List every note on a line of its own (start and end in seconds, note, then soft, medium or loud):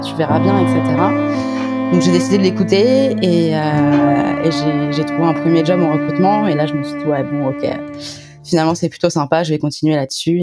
0.00 1.32 A1 soft
0.27 3.73 A2 soft
0.27 0.99 C4 medium
0.97 1.35 D4 soft
1.34 2.50 C4 medium
2.49 3.70 A3 soft
3.71 7.83 D2 soft
3.71 7.82 D4 soft
3.79 7.90 D3 soft
3.86 7.97 D4 soft
3.94 8.04 F4 soft
4.00 8.11 D5 soft
4.07 8.18 F5 soft